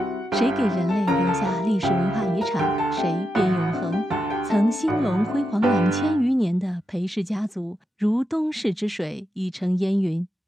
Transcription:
0.00 0.15 G3 medium
0.00 0.16 C4 medium
0.00 0.16 E4 medium
0.00 0.30 F#4 medium
0.00 0.25 F#5 medium
0.32 0.64 G1 medium
0.32 0.64 G2 medium
0.32 0.85 G4 medium
0.32 0.85 E5 medium
0.32 0.77 G5 loud
0.70 0.91 G3 medium
0.70 0.91 C4 medium
0.70 0.91 E4 medium
0.89 1.07 A4 medium
0.89 1.08 A5 loud
1.07 1.40 C#2 loud
1.07 1.40 C#3 loud
1.07 1.26 A#4 medium
1.07 1.27 A#5 loud
1.27 1.45 A4 medium
1.27 1.46 A5 loud
1.45 1.67 G3 medium
1.45 1.66 A#3 medium
1.45 1.67 E4 medium
1.45 1.81 A#4 medium
1.45 1.81 A#5 loud
1.83 2.15 C#2 loud
1.83 2.15 C#3 medium
1.83 2.37 G4 medium
1.83 2.37 E5 medium
1.83 2.29 G5 loud
2.21 2.42 G3 medium
2.21 2.42 A#3 medium
2.21 2.42 E4 medium
2.41 2.59 A#4 medium
2.41 2.60 A#5 loud
2.59 2.91 D2 medium
2.59 2.91 D3 loud
2.59 2.77 G4 medium
2.59 2.78 G5 loud
2.78 2.96 A4 medium
2.78 2.97 A5 loud
2.97 3.18 A3 medium
2.97 3.18 C4 medium
2.97 3.19 D4 medium
2.97 3.33 G4 medium
2.97 3.33 G5 medium
3.35 3.67 A1 loud
3.35 3.67 A2 medium
3.35 3.88 F#4 medium
3.35 3.80 F#5 loud
3.73 3.94 A3 medium
3.73 3.94 C4 medium
3.73 3.94 D4 medium
3.92 4.11 G4 medium
3.92 4.11 G5 medium
4.11 4.43 D2 loud
4.11 4.43 D3 loud
4.11 4.29 A4 medium
4.11 4.30 A5 loud
4.30 4.48 G4 medium
4.30 4.49 G5 loud
4.49 4.70 A3 medium
4.49 4.71 C4 medium
4.49 4.71 D4 medium
4.49 4.85 A4 medium
4.49 4.80 A5 medium
4.88 5.20 A1 medium
4.88 5.20 A2 medium
4.88 5.61 F#4 medium
4.88 5.61 D5 medium
4.88 5.49 F#5 medium
5.26 5.47 A3 medium
5.26 5.48 C4 medium
5.26 5.48 D4 medium
5.62 6.05 G2 loud
5.62 6.06 D3 medium
5.62 6.06 B3 medium
5.62 6.06 D4 loud
5.62 6.06 G4 loud
5.62 6.06 B4 loud
5.62 6.06 G5 medium

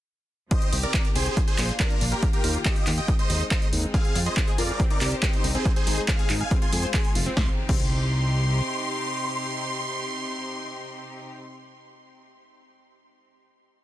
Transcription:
0.51 1.36 C3 medium
0.51 1.36 C4 medium
0.51 1.36 D#4 medium
0.51 1.36 G4 medium
0.51 0.76 C5 medium
0.51 0.76 D#5 loud
0.51 kick loud
0.51 closed hi-hat medium
0.62 closed hi-hat soft
0.73 0.86 C2 loud
0.73 open hi-hat loud
0.83 1.08 A#4 medium
0.83 1.08 D5 medium
0.83 closed hi-hat soft
0.94 kick loud
0.94 clap loud
0.94 closed hi-hat medium
1.05 closed hi-hat soft
1.16 1.29 C2 medium
1.16 1.40 G#4 medium
1.16 1.40 C5 medium
1.16 open hi-hat loud
1.26 closed hi-hat soft
1.37 3.07 A#3 medium
1.37 2.22 D4 medium
1.37 3.07 F4 medium
1.37 kick loud
1.37 closed hi-hat medium
1.47 1.73 G#4 medium
1.47 1.73 C5 loud
1.47 closed hi-hat soft
1.58 1.71 A#1 medium
1.58 clap medium
1.58 open hi-hat loud
1.69 closed hi-hat soft
1.80 2.05 D4 medium
1.80 2.05 A#4 loud
1.80 kick loud
1.80 clap loud
1.80 closed hi-hat medium
1.91 closed hi-hat soft
2.01 2.14 A#1 medium
2.01 open hi-hat loud
2.12 2.28 G4 medium
2.12 2.29 A#4 medium
2.12 closed hi-hat soft
2.23 3.07 D#3 medium
2.23 3.07 G4 medium
2.23 kick loud
2.23 closed hi-hat medium
2.33 2.58 G4 medium
2.33 2.58 A#4 loud
2.33 closed hi-hat soft
2.44 2.57 D#2 loud
2.44 open hi-hat loud
2.65 2.91 G4 medium
2.65 2.90 D#5 loud
2.65 kick loud
2.65 clap loud
2.65 closed hi-hat medium
2.76 closed hi-hat soft
2.87 3.00 D#2 medium
2.87 clap medium
2.87 open hi-hat loud
2.98 3.14 D#5 medium
2.98 3.14 G5 loud
2.98 closed hi-hat soft
3.08 4.78 G#3 medium
3.08 7.33 C4 medium
3.08 3.93 D#4 medium
3.08 kick loud
3.08 closed hi-hat medium
3.19 3.44 C5 medium
3.19 3.44 D#5 loud
3.19 closed hi-hat soft
3.30 3.43 D#2 medium
3.30 open hi-hat loud
3.41 closed hi-hat soft
3.51 3.68 C5 medium
3.51 3.68 D#5 medium
3.51 kick loud
3.51 clap loud
3.51 closed hi-hat medium
3.62 closed hi-hat soft
3.73 3.86 D#2 loud
3.73 open hi-hat loud
3.83 closed hi-hat soft
3.94 3.97 C4 medium
3.94 4.79 F4 medium
3.94 4.19 G#4 medium
3.94 4.19 F5 medium
3.94 kick loud
3.94 closed hi-hat medium
4.05 closed hi-hat soft
4.15 4.29 F2 loud
4.15 4.23 F4 medium
4.15 open hi-hat loud
4.26 4.31 G#4 medium
4.26 4.51 C5 medium
4.26 4.51 D#5 loud
4.37 4.40 C5 medium
4.37 kick loud
4.37 clap loud
4.37 closed hi-hat medium
4.48 4.55 G#4 loud
4.48 closed hi-hat soft
4.58 4.71 F2 medium
4.58 4.61 F4 medium
4.58 4.83 A#4 medium
4.58 4.83 D5 medium
4.58 open hi-hat loud
4.69 closed hi-hat soft
4.80 5.65 C3 medium
4.80 4.85 C4 medium
4.80 6.49 D#4 medium
4.80 5.65 G4 medium
4.80 kick loud
4.80 closed hi-hat medium
4.90 4.93 D#4 medium
4.90 5.15 A#4 medium
4.90 5.15 D5 loud
4.90 closed hi-hat soft
5.01 5.14 C2 medium
5.01 5.08 G4 medium
5.01 clap medium
5.01 open hi-hat loud
5.12 5.17 C5 medium
5.12 closed hi-hat soft
5.23 5.48 D#4 medium
5.23 5.27 G4 loud
5.23 5.48 C5 loud
5.23 kick loud
5.23 clap loud
5.23 closed hi-hat medium
5.33 closed hi-hat soft
5.44 5.57 C2 loud
5.44 5.47 D#4 medium
5.44 open hi-hat loud
5.55 5.62 C4 loud
5.55 5.71 G#4 medium
5.55 5.71 C5 medium
5.55 closed hi-hat soft
5.65 7.35 G#3 medium
5.65 5.68 C4 medium
5.65 kick loud
5.65 closed hi-hat medium
5.76 6.01 G#4 medium
5.76 6.01 C5 loud
5.76 closed hi-hat soft
5.87 6.00 G#1 loud
5.87 5.94 D#4 medium
5.87 open hi-hat loud
5.98 6.02 G#4 medium
5.98 closed hi-hat soft
6.08 6.33 G#4 medium
6.08 6.11 C5 medium
6.08 6.33 F5 loud
6.08 kick loud
6.08 clap loud
6.08 closed hi-hat medium
6.19 6.26 G#4 loud
6.19 closed hi-hat soft
6.30 6.43 G#1 medium
6.30 6.33 D#4 medium
6.30 clap medium
6.30 open hi-hat loud
6.40 6.57 F5 medium
6.40 6.57 G#5 loud
6.40 closed hi-hat soft
6.51 6.56 C4 medium
6.51 7.36 F4 medium
6.51 kick loud
6.51 closed hi-hat medium
6.62 6.65 F4 medium
6.62 6.87 G#5 medium
6.62 6.87 C6 loud
6.62 closed hi-hat soft
6.73 6.86 F2 medium
6.73 6.80 G#4 medium
6.73 open hi-hat loud
6.83 6.88 C5 medium
6.83 closed hi-hat soft
6.94 6.99 G#4 loud
6.94 7.11 G#5 medium
6.94 7.11 C6 loud
6.94 kick loud
6.94 clap loud
6.94 closed hi-hat medium
7.05 closed hi-hat soft
7.15 7.29 F1 loud
7.15 7.18 F4 medium
7.15 open hi-hat loud
7.26 7.33 C4 loud
7.37 7.49 C2 loud
7.37 11.35 C3 medium
7.37 11.35 C4 medium
7.37 7.49 C4 medium
7.37 11.35 D#4 medium
7.37 11.35 G4 medium
7.37 7.49 C6 medium
7.37 kick loud
7.37 snare medium
7.69 8.61 C2 loud
7.69 7.81 C4 loud
7.69 11.56 C6 loud
7.69 kick loud
7.69 crash medium

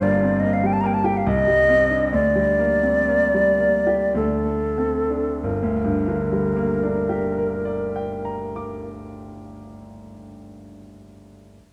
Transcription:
0.00 1.20 G1 medium
0.00 1.20 G2 medium
0.00 0.14 G3 medium
0.00 0.34 A#3 medium
0.00 0.41 D5 loud
0.23 0.42 C4 medium
0.40 0.75 A#3 medium
0.40 0.55 D#5 loud
0.53 0.68 F5 medium
0.63 0.96 G3 medium
0.63 0.74 G5 medium
0.73 0.82 A5 loud
0.81 1.16 A#3 medium
0.81 0.88 A#5 loud
0.86 0.95 G5 medium
0.94 1.07 A5 medium
1.04 1.25 G4 medium
1.04 1.19 G5 medium
1.17 1.28 F5 medium
1.26 2.10 C2 medium
1.26 2.13 D#5 loud
1.47 1.81 G3 medium
1.69 2.03 C4 medium
1.90 2.12 D4 medium
2.13 4.13 D2 medium
2.13 4.13 D5 loud
2.36 2.73 G3 medium
2.59 2.98 A#3 medium
2.83 3.08 C4 soft
3.08 3.49 A#3 medium
3.34 3.77 G3 medium
3.60 4.04 A#3 medium
3.87 4.16 G4 medium
4.15 5.39 D2 medium
4.15 5.41 A4 medium
4.45 4.98 A3 soft
4.78 5.31 C4 medium
5.10 5.43 D4 soft
5.43 8.89 G1 medium
5.43 8.89 A#4 medium
5.63 9.08 D2 medium
5.84 9.30 G2 medium
6.08 9.54 D3 medium
6.32 9.78 G3 medium
6.56 10.02 A#3 medium
6.83 10.29 D4 medium
7.09 10.55 G4 medium
7.38 10.78 A#4 medium
7.65 10.77 D5 medium
7.96 10.78 G5 medium
8.25 10.78 A#5 soft
8.56 10.79 D6 soft

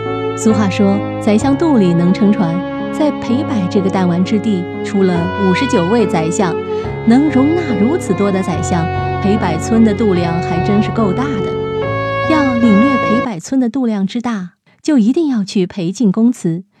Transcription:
0.00 0.46 A1 soft
0.00 0.51 A4 medium
0.06 0.45 C#4 soft
0.06 0.45 F#4 soft
0.49 1.38 G#1 soft
0.49 1.41 C4 medium
0.93 1.36 G#3 soft
0.93 1.36 D#4 soft
1.41 3.22 C#2 soft
1.41 4.22 C#4 medium
1.88 2.62 E3 soft
2.35 3.08 C#4 soft
2.80 3.55 G#3 soft
3.27 4.06 G#2 soft
3.76 4.54 E3 soft
4.25 4.99 C#4 soft
4.25 5.16 G#4 medium
4.74 5.17 G#3 soft
5.15 6.80 F#2 soft
5.15 6.01 B4 medium
5.57 6.24 C#3 soft
5.98 6.37 A3 soft
5.98 6.37 C#4 soft
5.98 6.86 A4 medium
6.41 6.84 F#3 soft
6.84 8.49 C#2 soft
6.84 8.09 G#4 medium
7.27 7.94 G#2 soft
7.69 8.07 B3 soft
7.69 8.07 D4 soft
8.09 8.53 F3 soft
8.09 8.53 F4 medium
8.52 10.12 F#1 soft
8.52 9.76 F#4 medium
8.95 9.60 C#2 soft
9.36 9.71 A3 soft
9.36 9.71 C#4 soft
9.74 10.40 F#3 soft
9.74 10.17 G#4 medium
10.15 11.78 F#1 soft
10.15 10.98 F#4 medium
10.56 11.24 C#2 soft
10.98 11.36 A3 soft
10.98 11.36 C#4 soft
10.98 11.83 A4 medium
11.40 11.82 F#3 soft
11.82 13.25 A1 soft
11.82 12.62 C#5 medium
12.24 12.87 E2 soft
12.62 12.99 A3 soft
12.62 12.99 C#4 soft
12.62 13.25 C#5 medium
13.02 13.25 E3 soft

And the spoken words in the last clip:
俗话说：“宰相肚里能撑船。”在裴柏这个弹丸之地，出了五十九位宰相，能容纳如此多的宰相，裴柏村的肚量还真是够大的。要领略裴柏村的度量之大，就一定要去裴进公祠，